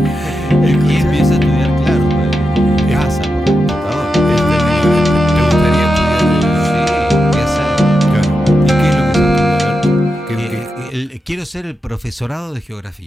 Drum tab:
HH |xxxxxxxxxxxxxxxx|xxxxxxxxxxxxxxxx|xxxxxxxxxxxx----|